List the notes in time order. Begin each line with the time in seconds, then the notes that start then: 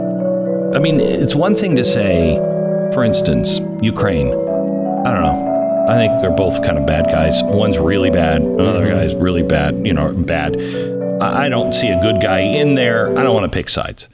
Already playing: D3 D5
0.03 D3 F#3 E4
0.09 F#3 E4
0.15 D3 E4
0.20 F#3 C#5
0.25 D3 F#3 E4
0.33 D3 F#3 E4
0.41 D3 E4
0.46 F#3 E4 B4
0.54 D3 F#3 E4
0.59 D3 D5
0.64 F#3 E4
0.71 D3 F#3 E4 C#5
0.78 D3 F#3 E4
0.83 E4 B4
0.96 D3 F#3 E4 A4
1.03 D3 F#3 E4
1.11 F#3 E4
1.15 D3 F#3
1.21 D3 E4
1.27 F#3 E4
1.32 D3 F#3
1.37 E4
1.41 D3 F#3
1.46 E4 A4
1.51 D3 F#3 E4
1.59 D3 F#3 E4
1.71 E3 G3 F#4 B4
1.83 C#5
1.97 D5
2.09 E5
2.21 E3 G3 F#4 D5
2.28 E3 G3 F#4 D5
2.35 E3 G3 F#4 D5
2.43 G3 F#4 D5
2.48 E3 G3 F#4 D5
2.57 E3 G3 F#4 D5
2.65 E3 G3 F#4 D5
2.71 E3 F#4 D5
2.76 G3 D5
2.81 E3 F#4
2.85 G3 D5
2.90 E3 G3 F#4 D5
2.98 E3 G3 F#4 D5
3.05 E3 G3 F#4 D5
3.13 G3 F#4
3.17 E3
3.21 G3 F#4
3.26 E3 F#4
3.32 E3 G3
3.37 G3 F#4
3.48 F#2 A3 E4
3.57 F#2 A3 E4
3.65 F#2 A3 E4
3.72 A3 E4
3.77 F#2 E4
3.81 A3
3.87 F#2 A3 E4
3.96 F#2 A3 E4 B4
4.03 A3 E4
4.07 F#2 E4
4.16 F#2 A3 E4
4.24 F#2 A3 E4 C#5
4.31 A3 E4
4.36 F#2 A3 E4
4.47 E2 G3 C#4 E5
4.54 E2 G3 C#4
4.64 E2 G3 C#4
4.72 G3 C#4
4.77 E2 C#4
4.83 G3 F#5
4.88 E2 C#4
4.93 G3 C#4
4.97 E2 G5
5.02 G3 C#4
5.08 E2 G3
5.13 C#4
5.22 B2 A3 C#4 F#5
5.30 B2 A3 C#4
5.34 C#4 D5
5.38 B2 A3
5.46 A3 C#4 E5
5.51 B2 C#4 E5
5.55 A3
5.61 B2 A3 C#4 E5
5.68 B2 A3 C#4 E5
5.76 B2 A3 C#4 E5
5.84 A3 C#4 E5
5.90 B2 A3 C#4 E5
5.99 B2 A3 C#4 E5
6.06 B2 A3 C#4 E5
6.14 C#4 E5
6.22 B2 A3 C#4 D5
6.29 B2 A3 C#4 D5
6.36 A3 C#4 D5
6.43 B2 C#4 D5
6.49 A3 D5
6.53 B2 C#4
6.57 A3 D5
6.64 B2 A3 C#4 D5
6.71 B2 C#4 D5
6.77 A3 C#4 D5
6.86 B2 A3 C#4 D5
6.98 G2 F#3 B3 E5
7.06 G2 F#3 B3
7.14 F#3 B3
7.19 G2 B3 D5
7.27 G2 F#3 B3
7.35 F#3 B3
7.41 G2 F#3 B3
7.48 B3 B4
7.52 G2 F#3
7.60 G2 F#3 B3
7.68 F#3 B3
7.74 G2 B3 B4
7.78 F#3
7.85 G2 F#3 B3
7.93 B3
8.00 F#2 F#3 B3 C#5
8.08 F#3 B3
8.12 F#2 B3
8.17 F#3
8.23 F#2 F#3 B3
8.27 B4
8.33 F#2 F#3 B3
8.41 B3 G4
8.45 F#2 F#3 B3
8.54 F#2 F#3 B3 A4
8.62 F#2 F#3 B3
8.72 F#3 B3
8.81 B2 F#3 C#4 C#5
9.37 B2 F#3 C#4 B4
9.46 B2 F#3 C#4
9.54 B2 F#3 C#4
9.62 B2 F#3 C#4
9.71 B2 F#3 C#4
9.79 F#3 C#4
9.83 B2
9.87 F#3 C#4
9.92 B2 C#4
9.98 B2 F#3 C#4
10.08 B2 F#3 C#4
10.17 B2 F#3 C#4
10.25 B2 F#3 C#4
10.34 B2 F#3 C#4
10.42 B2 F#3 C#4
10.47 C#4 A4
10.52 B2 F#3
10.59 B2 F#3 C#4
10.73 D3 B4
11.01 F#3 D5
11.28 B3
11.53 F#4 E5
11.60 E5
11.66 E5
11.72 E5
11.78 B3 E5
11.84 E5
11.90 E5
11.97 E5
12.03 F#4 E5
12.10 E5
12.17 E5
12.29 F#3 D5
12.54 D3 A4
12.79 A3 B4
13.06 B3 G4
13.13 G4
13.21 G4
13.28 G4
13.32 A3 G4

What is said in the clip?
I mean, it's one thing to say, for instance, Ukraine. I don't know. I think they're both kind of bad guys. One's really bad. Another mm-hmm. guy's really bad. You know, bad. I don't see a good guy in there. I don't want to pick sides.